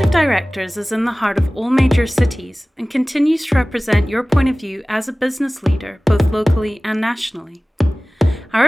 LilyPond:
\new DrumStaff \with { instrumentName = "Drums" } \drummode { \time 4/4 \tempo 4 = 112 bd4 r4 r8 bd8 r16 bd16 bd8 | bd4 r4 r8 bd8 r16 bd8. | bd4 r4 r8 bd8 r16 bd16 bd8 | bd4 r4 r8 bd8 r16 bd8. | }